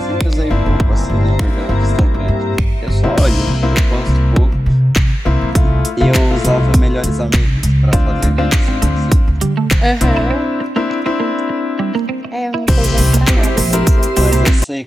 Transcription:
Already playing: upright bass G2, grand piano C4 D4 F4, ambient pad F4 C5 D5 A5
0.21 finger snap, kick
0.36 upright bass A1
0.50 upright bass G1, grand piano A#3 C4 E4, ambient pad G4 E5 A#5
0.66 upright bass F#1
0.80 upright bass G1, kick
1.10 upright bass G1
1.39 grand piano A#3 C4 E4, finger snap, kick
1.69 upright bass G1, grand piano A#3 C4 E4
1.99 kick
2.14 upright bass G1
2.28 upright bass G2
2.58 upright bass G2, finger snap, kick
2.88 upright bass G1
3.03 upright bass B1, grand piano A#3 C4 E4
3.17 upright bass C2, grand piano A#3 C4 E4, kick, crash
3.47 upright bass C2
3.63 grand piano A#3 C4 E4
3.77 kick, clap
4.07 upright bass C2
4.36 kick
4.52 upright bass C2
4.66 upright bass C3
4.96 upright bass C3, kick, clap
5.25 upright bass C2, grand piano A#3 C4 E4
5.41 upright bass B1
5.55 upright bass C2, grand piano A3 E4 F4, kick, closed hi-hat
5.85 closed hi-hat
6.01 upright bass C3, grand piano A3 E4 F4
6.15 kick, clap, closed hi-hat
6.30 grand piano A3 E4 F4
6.44 upright bass C2, closed hi-hat
6.74 kick, closed hi-hat
7.04 upright bass D2, closed hi-hat
7.33 upright bass C2, kick, clap, closed hi-hat
7.63 upright bass C#2, closed hi-hat
7.93 upright bass D2, grand piano C4 D4 F4, clean electric guitar D4, kick, closed hi-hat
8.22 upright bass D2, muted clean electric guitar stroke, closed hi-hat
8.38 grand piano C4 D4 F4, clean electric guitar C4
8.52 muted clean electric guitar stroke, kick, clap, closed hi-hat
8.68 clean electric guitar C4
8.82 upright bass D2, clean electric guitar A3, closed hi-hat
9.12 muted clean electric guitar stroke, kick, closed hi-hat
9.28 upright bass D2
9.41 upright bass D3, clean electric guitar G3, closed hi-hat
9.57 clean electric guitar A3
9.71 upright bass D3, clean electric guitar C4, kick, clap, closed hi-hat
9.87 muted clean electric guitar stroke
10.01 upright bass C2, grand piano C4 D4 E4, closed hi-hat
10.17 upright bass B1, clean electric guitar E4
10.31 clean electric guitar C4
10.60 muted clean electric guitar stroke
10.76 clean electric guitar A#3, grand piano C4 D4 E4
10.90 muted clean electric guitar stroke
11.06 grand piano C4 D4 E4, clean electric guitar C4
11.20 clean electric guitar A#3
11.49 muted clean electric guitar stroke
11.79 clean electric guitar G3
11.95 clean electric guitar A#3
12.09 clean electric guitar C4
12.25 muted clean electric guitar stroke
12.54 clean electric guitar E4
12.68 upright bass C2, grand piano C4 E4 G4 C5, clean electric guitar C4, ambient pad G4 C5 E5 C6, kick, closed hi-hat, crash, impact, shaker
12.84 closed hi-hat, shaker
12.98 upright bass C2, muted clean electric guitar stroke, open hi-hat, shaker
13.13 clean electric guitar A#3, closed hi-hat, shaker
13.27 grand piano C4 E4 G4 C5, muted clean electric guitar stroke, kick, clap, closed hi-hat, shaker
13.43 clean electric guitar C4, closed hi-hat, shaker
13.57 upright bass A#1, clean electric guitar A#3, open hi-hat, shaker
13.73 grand piano C4 E4 G4 A#4, closed hi-hat, shaker
13.87 muted clean electric guitar stroke, kick, closed hi-hat, shaker
14.03 closed hi-hat, shaker
14.16 upright bass C2, clean electric guitar G3, grand piano C4 E4 G4 C5, open hi-hat, shaker
14.32 clean electric guitar A#3, closed hi-hat, shaker
14.46 clean electric guitar C4, kick, clap, closed hi-hat, shaker

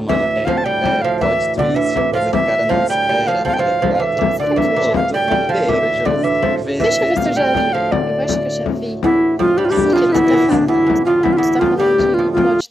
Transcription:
0.08 harmonium D2 A2, lute E3, recorder E5, frame drum
0.28 frame drum
0.45 lute F3, recorder F5, frame drum
0.57 recorder A5
0.64 lute G3, recorder G5
0.84 lute G3, frame drum
1.02 lute F3, recorder F5, frame drum
1.20 lute E3, recorder E5, frame drum
1.39 frame drum
1.57 lute D3, recorder D5, frame drum
1.75 lute E3, recorder E5
1.96 lute E3, frame drum
2.13 lute F3, recorder F5, frame drum
2.33 lute E3, recorder E5, frame drum
2.51 frame drum
2.69 lute F3, recorder F5, frame drum
2.89 lute G3, recorder G5
3.09 lute G3
3.27 lute F3, recorder F5, frame drum
3.45 lute F3, recorder F5, frame drum
3.54 recorder G5
3.59 lute F3, recorder F5
3.64 frame drum
3.82 lute F3, frame drum
3.94 recorder F5
4.00 lute E3, recorder E5
4.18 lute E3, frame drum
4.39 lute D3, recorder D5
4.56 harmonium D2 A2, lute E3, recorder E5, frame drum
4.76 lute E3, frame drum
4.94 recorder F5, frame drum
5.14 lute G3, recorder G5
5.28 lute G3 A3, frame drum
5.49 lute F3, recorder F5, frame drum
5.68 lute E3, recorder E5, frame drum
6.05 lute D3, recorder D5, frame drum
6.23 lute E3, recorder E5
6.42 lute F3, frame drum
6.61 frame drum
6.80 lute E3, recorder E5, frame drum
6.98 frame drum
7.17 recorder F5, frame drum
7.36 lute G3, recorder G5
7.55 lute G3, frame drum
7.73 lute F3, recorder F5, frame drum
7.92 lute D3, recorder D5, frame drum
8.29 frame drum
8.66 frame drum
9.03 harmonium D2 A2, lute E2, recorder E4, frame drum
9.22 frame drum
9.39 lute F2, recorder F4, frame drum
9.57 lute G2, recorder G4
9.65 recorder F4
9.70 lute G2, recorder G4
9.77 frame drum
9.93 lute F2, recorder F4, frame drum
10.12 lute E2, recorder E4, frame drum
10.33 lute E2, frame drum
10.49 lute D2, recorder D4, frame drum
10.68 lute E2, recorder E4
10.87 lute E2, frame drum
11.05 lute F2, recorder F4, frame drum
11.23 lute E2, recorder E4, frame drum
11.33 recorder F4
11.37 lute E2, recorder E4
11.45 frame drum
11.59 lute F2, recorder F4, frame drum
11.77 lute G2, recorder G4
11.99 frame drum
12.14 recorder F4
12.18 lute F2, frame drum
12.32 recorder F4
12.37 lute F2, frame drum

